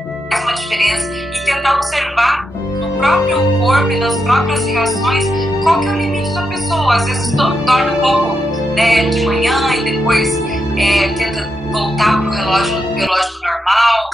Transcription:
Already playing: D3 F3 F4 E5
0.01 A4
0.05 D2 F4 E5
0.89 F3 D5
1.72 A4 E5
2.37 G2
2.41 G3
2.46 D4
2.50 A#3 C5
2.54 G1 G2
2.94 G3 D4 A#4 A#5
3.35 G1 G2 D4 A#4
3.75 G3 D4 A#4 A#5
4.15 G1 G2 A#3 D4 A4
4.55 G3 A#3 D4 A#5
4.94 G1 G2 G4
5.35 G3 D4 A#4 A#5
5.75 G1 G2 D4 A#4
6.15 G3 D4 A#4 A#5
6.55 G1 G2 D4 A#4
6.93 G3 D4 A#4 A#5
7.16 D3
7.20 F3
7.25 E4
7.33 D2 D3 F3 E4 D5 A5
7.72 F3 E4 A4 A5
8.11 D2 E4 A4
8.50 F3 E4 A4 C5 A5
8.90 D2 E4 F4 A#4
9.29 F3 E4 A4 A5
9.50 G4
9.69 D2 A4
10.07 F3 E4 A4 A5
10.48 D2 E4 A4
10.87 F3 E4 A4 A5
11.25 D2 E4 A4
11.65 F3 E4 A4 A5
11.87 D3
11.92 F3
11.96 F4
12.01 A#4
12.05 D2 D3 E5
12.44 F3 F4 A#4 A#5
12.83 D2 F4 A#4

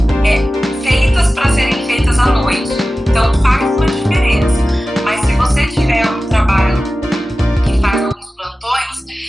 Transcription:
Already playing: A#3 D4 D#4 F4
0.09 G#1 A#3 C4 D4 G4 A#4 C5, kick, closed hi-hat
0.27 closed hi-hat
0.36 closed hi-hat
0.54 D4 G4 A#4 C5, closed hi-hat
0.63 snare, closed hi-hat
0.81 closed hi-hat
0.90 G#1 D4 G4 A#4 C5, kick, closed hi-hat
1.08 kick, closed hi-hat
1.18 G#1, closed hi-hat
1.35 closed hi-hat
1.44 G#2 A#3 C4 D4 F4, kick, closed hi-hat
1.62 closed hi-hat
1.71 snare, closed hi-hat
1.89 closed hi-hat
1.98 D#2, kick, closed hi-hat
2.16 A1, closed hi-hat
2.25 G#1 A#3 C4 D4 G4 A#4 C5, kick, closed hi-hat
2.43 closed hi-hat
2.52 snare, closed hi-hat
2.70 G1 D4 G4 A#4 C5, closed hi-hat
2.79 snare, closed hi-hat
2.97 G1, closed hi-hat
3.06 G1 D4 G4 A#4 C5, kick, closed hi-hat
3.24 kick, closed hi-hat
3.34 G#1, kick, closed hi-hat
3.51 snare, closed hi-hat
3.60 A#3 C4 D4 G4, closed hi-hat
3.78 G#1, closed hi-hat
3.88 snare, closed hi-hat
4.05 G#2 D4 A#4, closed hi-hat
4.15 F4 D5, kick, closed hi-hat
4.32 C#2 G4 D#5, closed hi-hat
4.41 C2 A#3 D4 D#4 F4 A#4 D5, kick, closed hi-hat
4.59 closed hi-hat
4.69 closed hi-hat
4.86 D#4 F4 A#4 D5, closed hi-hat
4.96 snare, closed hi-hat
5.14 closed hi-hat
5.23 C2 D#4 F4 A#4 D5, kick, closed hi-hat
5.40 kick, closed hi-hat
5.50 C2, closed hi-hat
5.68 closed hi-hat
5.77 C3 A#3 D4 D#4 F4, kick, closed hi-hat
5.95 closed hi-hat
6.04 snare, closed hi-hat
6.22 closed hi-hat
6.31 F2, kick, closed hi-hat
6.48 C#2, closed hi-hat
6.58 C2 A#3 D4 D#4 F4 A#4 D5, kick, closed hi-hat
6.75 closed hi-hat
6.85 closed hi-hat
7.02 A#1 D#4 F4 A#4 D5, closed hi-hat
7.12 snare, closed hi-hat
7.30 A#1, closed hi-hat
7.39 A#1 D#4 F4 A#4 D5, kick, closed hi-hat
7.57 kick, closed hi-hat
7.66 C2, kick, closed hi-hat
7.84 closed hi-hat
7.93 A#3 D4 D#4 G4, closed hi-hat

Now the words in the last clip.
é, feitas para serem feitas à noite. Então faz uma diferença. Mas se você tiver um trabalho que faz alguns plantões,